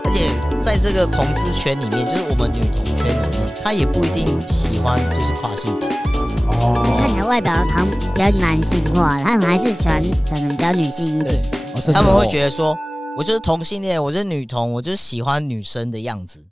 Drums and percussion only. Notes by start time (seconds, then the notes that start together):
0.04 kick, closed hi-hat
0.19 closed hi-hat
0.28 snare
0.42 closed hi-hat
0.51 closed hi-hat
0.75 kick, closed hi-hat, shekere
0.89 snare, closed hi-hat, shekere
0.98 closed hi-hat, shekere
1.13 cross-stick, closed hi-hat, shekere
1.21 snare, shekere
1.36 cross-stick, shekere
1.45 closed hi-hat, shekere
1.59 shekere
1.68 closed hi-hat, shekere
1.83 cross-stick
1.92 closed hi-hat, shekere
2.06 closed hi-hat, shekere
2.15 snare, shekere
2.30 kick, closed hi-hat, shekere
2.39 closed hi-hat, shekere
2.53 shekere
2.62 kick, closed hi-hat, shekere
2.76 closed hi-hat, shekere
2.85 closed hi-hat, shekere
3.00 cross-stick, closed hi-hat, shekere
3.09 snare, shekere
3.23 cross-stick, shekere
3.33 closed hi-hat, shekere
3.46 shekere
3.56 closed hi-hat, shekere
3.70 cross-stick
3.79 kick, closed hi-hat, shekere
3.94 closed hi-hat, shekere
4.03 snare, shekere
4.17 closed hi-hat, shekere
4.26 closed hi-hat, shekere
4.40 shekere
4.49 kick, closed hi-hat, shekere
4.64 snare, closed hi-hat, shekere
4.73 closed hi-hat, shekere
4.87 cross-stick, closed hi-hat, shekere
4.96 snare, shekere
5.10 cross-stick, shekere
5.20 closed hi-hat, shekere
5.35 shekere
5.43 closed hi-hat, shekere
5.58 cross-stick
5.66 closed hi-hat, shekere
5.81 closed hi-hat, shekere
5.90 snare, shekere
6.04 kick, closed hi-hat, shekere
6.14 closed hi-hat, shekere
6.28 shekere
6.37 kick, closed hi-hat, shekere
6.52 snare, closed hi-hat, shekere
6.60 closed hi-hat, shekere
6.75 cross-stick, closed hi-hat, shekere
6.84 snare, shekere
6.99 cross-stick, shekere
7.08 closed hi-hat, shekere
7.22 shekere
7.31 closed hi-hat, shekere
7.45 cross-stick, shekere
7.54 kick, closed hi-hat, shekere
7.68 closed hi-hat, shekere
7.78 cross-stick, snare, shekere
7.92 cross-stick, closed hi-hat, shekere
8.01 closed hi-hat, shekere
8.16 cross-stick, shekere
8.25 kick, closed hi-hat, crash, shekere
8.39 snare, closed hi-hat, shekere
8.48 closed hi-hat, shekere
8.62 cross-stick, closed hi-hat, shekere
8.72 snare, shekere
8.86 cross-stick, shekere
8.95 closed hi-hat, shekere
9.10 shekere
9.18 closed hi-hat, shekere
9.33 cross-stick
9.41 closed hi-hat, shekere
9.56 closed hi-hat, shekere
9.65 snare, shekere
9.79 kick, closed hi-hat, shekere
9.89 closed hi-hat, shekere
10.03 shekere
10.12 kick, closed hi-hat, shekere
10.26 closed hi-hat, shekere
10.36 closed hi-hat, shekere
10.50 cross-stick, closed hi-hat, shekere
10.59 snare, shekere
10.73 cross-stick, shekere
10.83 closed hi-hat, shekere
10.97 shekere
11.06 closed hi-hat, shekere
11.20 cross-stick
11.29 kick, closed hi-hat, shekere
11.43 closed hi-hat, shekere
11.53 snare, shekere
11.67 closed hi-hat, shekere
11.76 closed hi-hat, shekere
11.89 shekere
12.00 kick, snare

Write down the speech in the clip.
而且在这个同志圈里面，就是我们女同圈里面，他也不一定喜欢就是跨性别的。就哦是，看起来外表好像比较男性化，他们还是喜欢可能比较女性一点的。他们会哦觉得说，我就是同性恋，我就是女同，我就是喜欢女生的样子。